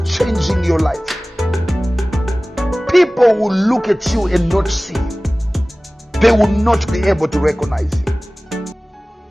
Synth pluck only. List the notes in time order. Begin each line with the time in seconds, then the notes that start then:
0.20 G3 B3 E4 B4
1.38 G3 B3 E4 B4
1.68 F#3 B3 D4 A4
2.13 F#3 B3 D4 A4
2.57 F#3 B3 D4 A4
4.06 G3 C#4 E4 A4
4.50 G3 C#4 E4 A4
4.95 G3 C#4 E4 A4
6.14 G3 C#4 E4 A4
6.43 F#3 A3 D4 A4
6.88 F#3 A3 D4 A4
7.32 F#3 A3 D4 A4
8.51 F#3 A3 D4 A4